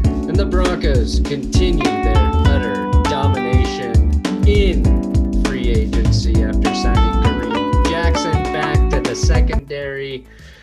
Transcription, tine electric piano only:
X:1
M:4/4
L:1/8
Q:"Swing 16ths" 1/4=100
K:Bm
V:1 name="Tine electric piano"
[A,CDF]4- [A,CDF] [A,CDF]3 | [G,B,Df]6 [F,G,B,DA]2 | [G,B,CE]4- [G,B,CE] [G,B,CE]3 | [A,CDF]8 |]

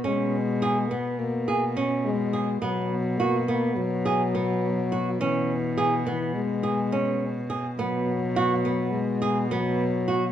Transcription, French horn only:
X:1
M:9/8
L:1/8
Q:3/8=70
K:C#dor
V:1 name="French horn" clef=bass
G,3 B, A,2 z G,2 | F,2 A, A, F,4- F, | E,3 E, G,4 z | F,4 G,2 F,3 |]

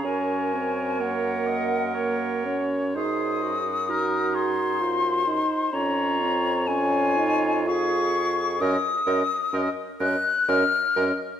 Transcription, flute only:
X:1
M:3/4
L:1/8
Q:1/4=64
K:Db
V:1 name="Flute"
a2 g2 g z | e'3 c'3 | b2 a2 d'2 | e'3 g' f' z |]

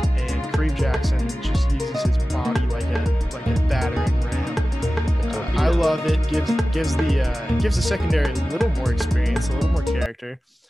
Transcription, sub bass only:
X:1
M:4/4
L:1/16
Q:"Swing 16ths" 1/4=119
K:Ebm
V:1 name="Sub bass" clef=bass
z2 D,, z3 D,,3 z2 A,,, z A,,, z2 | z2 E,, z3 E,,3 E,,, z E,,4 E,, | z2 E,, z3 E,,3 z2 B,,, z B,,, z2 | z2 E,, z3 E,,3 E,,, z E,,4 E,, |
z2 E,, z3 E,,3 B,,,3 E,, z D,,2 |]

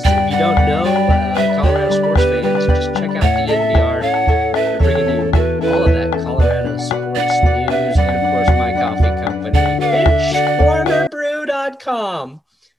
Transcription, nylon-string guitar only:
X:1
M:6/8
L:1/8
Q:3/8=76
K:Glyd
V:1 name="Nylon-string guitar"
G,, G, B, G, B, G, | D, G, B, G, B, G, | A,, C E C E C | E,, C E C E C |
B,, D F D F D | F,, D F D F D | D, F A F A F |]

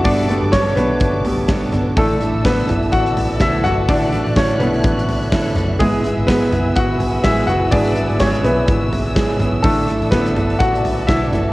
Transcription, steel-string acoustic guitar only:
X:1
M:4/4
L:1/8
Q:"Swing 16ths" 1/4=125
K:Glyd
V:1 name="Steel-string acoustic guitar"
[G,B,DA] [B,DA] [G,B,DA] [B,DA]3 [G,B,DA] [B,DA] | [A,,D,A,EA] [A,EA] [D,A,EA] [A,EA]3 [D,A,EA] [A,EA] | [A,,D,A,EA] [A,EA] [D,A,EA] [A,EA]3 [D,A,EA] [A,EA] | [^G,B,E^G] [B,EG] [G,B,EG] [B,EG]3 [G,B,EG] [B,EG] |
[^G,B,E^G] [B,EG] [G,B,EG] [B,EG]3 [G,B,EG] [B,EG] | [A,,D,A,EA] [A,EA] [D,A,EA] [A,EA]3 [D,A,EA] [A,EA] |]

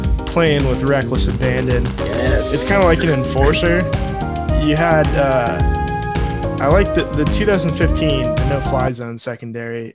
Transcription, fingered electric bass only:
X:1
M:4/4
L:1/16
Q:1/4=108
K:Fm
V:1 name="Fingered electric bass" clef=bass
z3 C,, C,2 z B,, G,,2 C,,2 C,,2 =E,,,2 | F,,, z2 A,,, F,,2 z E,, A,,,2 A,,,2 C,,2 E,,2- | E,, z2 E,, E,2 z F,, E,,2 B,,,2 B,,,2 A,,,2- | A,,, z2 A,,, A,,2 z F,, E,,2 A,,,2 A,,,2 C,,2 |]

